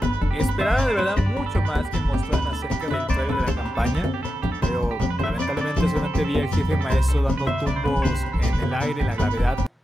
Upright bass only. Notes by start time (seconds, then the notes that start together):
0.02 G1
0.21 F1
0.42 G1
0.70 G1
1.18 G2
1.37 G1
1.55 G2
1.75 D2
1.94 G1
2.04 G1
2.32 D2
2.71 D3
3.10 D2
3.39 D2
3.49 D2
3.78 D2
3.97 D3
4.44 E2
4.63 F2
4.83 D2
5.02 F2
5.29 F2
5.78 F3
5.96 F2
6.15 F3
6.34 C2
6.53 F2
6.63 F2
6.92 C2
7.30 C3
7.67 C2
7.96 C2
8.06 C2
8.34 C2
8.54 C3
9.01 G#1
9.20 G1
9.39 F1
9.59 G1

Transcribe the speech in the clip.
Esperaba de verdad mucho más que mostraran acerca del trailer de la campaña, pero lamentablemente solamente vi al jefe maestro dando tumbos en el aire, en la gravedad,